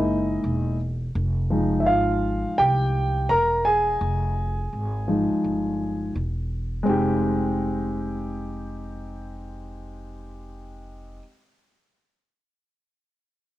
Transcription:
0.00 0.40 F#1 medium
0.00 0.75 G#3 medium
0.00 0.76 A#3 soft
0.00 0.76 D#4 medium
0.00 0.76 E4 medium
0.00 0.75 D#5 medium
0.44 1.12 E1 medium
1.15 1.87 F1 loud
1.50 4.32 F3 soft
1.50 4.33 G#3 soft
1.50 4.33 D#4 medium
1.80 1.86 E5 medium
1.86 2.42 G#1 medium
1.86 2.55 F4 medium
1.86 2.60 F5 medium
2.46 muted upright bass stroke soft
2.58 3.26 C2 medium
2.58 3.26 G4 medium
2.58 3.25 G5 medium
3.29 3.98 E1 medium
3.29 3.64 A#4 medium
3.29 3.66 A#5 loud
3.65 6.12 G#4 medium
3.65 6.11 G#5 medium
4.01 4.69 F1 medium
4.73 5.28 G#1 medium
5.08 6.11 F3 medium
5.08 6.11 G#3 soft
5.08 6.12 D#4 medium
5.31 muted upright bass stroke soft
5.44 6.12 G1 medium
6.16 6.83 E1 medium
6.83 11.18 F1 medium
6.83 11.17 G#3 medium
6.83 11.18 C4 medium
6.87 11.19 D#4 medium
6.87 11.20 G4 medium

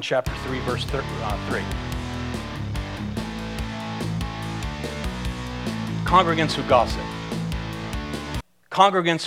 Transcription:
0.26 0.66 C#1 loud
0.26 0.68 C#2 loud
0.26 0.68 G#2 medium
0.26 0.68 C#3 loud
0.26 kick loud
0.26 crash medium
0.48 crash medium
0.68 0.88 C#1 medium
0.68 0.85 C#2 medium
0.68 0.86 G#2 medium
0.68 snare loud
0.68 crash medium
0.89 1.28 D1 medium
0.89 1.30 D2 loud
0.89 1.30 A2 loud
0.89 1.31 D3 loud
0.89 kick loud
0.89 crash medium
1.09 crash medium
1.30 1.69 G1 medium
1.30 1.72 G2 medium
1.30 1.72 D3 loud
1.30 1.72 G3 medium
1.30 kick loud
1.30 crash medium
1.51 snare loud
1.51 crash medium
1.71 2.30 E1 medium
1.71 2.33 E2 medium
1.71 2.33 B2 medium
1.71 2.34 E3 loud
1.71 kick loud
1.71 crash medium
1.92 kick loud
1.92 crash loud
2.13 crash medium
2.34 2.54 D1 loud
2.34 2.54 D2 medium
2.34 2.54 A2 loud
2.34 2.55 D3 loud
2.34 snare loud
2.34 crash medium
2.54 2.74 C#1 medium
2.54 2.72 C#2 medium
2.54 2.72 G#2 medium
2.54 crash medium
2.76 2.95 G1 loud
2.76 2.96 G2 loud
2.76 2.97 D3 loud
2.76 2.97 G3 loud
2.76 kick medium
2.76 crash medium
2.97 3.16 C#1 medium
2.97 3.14 C#2 medium
2.97 3.14 G#2 medium
2.97 crash medium
3.17 3.56 A1 loud
3.17 3.58 A2 loud
3.17 3.59 E3 loud
3.17 3.59 A3 loud
3.17 snare loud
3.17 crash medium
3.38 crash medium
3.59 3.97 A1 loud
3.59 4.00 A2 loud
3.59 4.00 E3 loud
3.59 4.00 A3 loud
3.59 kick loud
3.59 crash medium
3.80 crash medium
4.01 4.20 A1 medium
4.01 4.17 A2 medium
4.01 4.17 E3 medium
4.01 snare loud
4.01 crash medium
4.21 4.59 A1 loud
4.21 4.62 A2 medium
4.21 4.62 E3 loud
4.21 4.62 A3 loud
4.21 kick loud
4.21 crash medium
4.42 crash medium
4.63 5.01 D2 medium
4.63 5.03 D3 medium
4.63 5.04 A3 loud
4.63 5.04 D4 medium
4.63 kick loud
4.63 crash medium
4.84 snare loud
4.84 crash medium
5.04 5.62 B1 loud
5.04 5.66 B2 medium
5.04 5.66 F#3 loud
5.04 5.66 B3 loud
5.04 kick loud
5.04 crash loud
5.25 kick loud
5.25 crash loud
5.46 crash medium
5.67 5.86 A1 loud
5.67 5.85 A2 medium
5.67 5.86 E3 loud
5.67 5.87 A3 loud
5.67 snare loud
5.67 crash medium
5.87 6.06 A1 medium
5.87 6.03 A2 medium
5.87 6.03 E3 medium
5.87 crash medium
6.07 6.46 A1 loud
6.07 6.47 A2 loud
6.07 6.48 E3 loud
6.07 6.48 A3 medium
6.07 kick loud
6.07 crash medium
6.28 crash medium
6.48 6.88 A1 loud
6.48 6.89 A2 medium
6.48 6.90 E3 loud
6.48 6.90 A3 loud
6.48 snare medium
6.70 mid tom loud
6.80 floor tom medium
6.90 7.29 A1 medium
6.90 7.31 A2 medium
6.90 7.31 E3 loud
6.90 7.32 A3 loud
6.90 kick loud
6.90 crash medium
7.11 crash medium
7.31 7.51 A1 medium
7.31 7.49 A2 medium
7.31 7.49 E3 medium
7.31 snare loud
7.31 crash medium
7.52 7.91 A1 medium
7.52 7.93 A2 medium
7.52 7.92 E3 loud
7.52 7.93 A3 loud
7.52 kick loud
7.52 crash medium
7.73 crash medium
7.93 8.32 D2 medium
7.93 8.34 D3 medium
7.93 8.34 A3 loud
7.93 8.35 D4 medium
7.93 kick loud
7.93 crash medium
8.14 snare loud
8.14 crash medium
8.34 8.41 B1 medium
8.34 8.41 B2 medium
8.34 8.41 F#3 medium
8.34 8.41 B3 loud
8.34 kick loud
8.34 crash loud

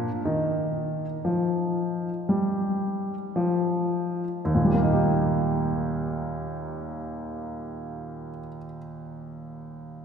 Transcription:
0.00 0.22 D4 soft
0.25 1.04 D#3 medium
0.25 4.40 D#4 soft
1.25 2.08 F3 medium
2.29 3.13 G3 medium
3.36 4.23 F3 medium
4.45 8.28 D#2 medium
4.55 8.37 A#2 soft
4.64 8.47 G3 soft
4.74 8.56 A#3 medium
4.83 8.66 D#4 soft
4.93 8.76 G4 soft

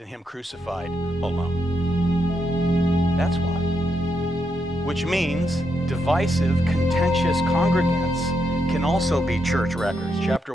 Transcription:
0.54 5.12 F1 soft
0.54 5.12 F2 soft
0.54 5.12 G#4 soft
2.29 5.71 E5 soft
5.16 9.54 F1 soft
5.16 9.53 F2 soft
5.16 9.54 C5 soft
6.90 9.74 A#5 soft
9.77 10.36 F2 soft
9.77 10.36 G#3 soft
9.77 10.36 G4 soft
9.77 triangle soft

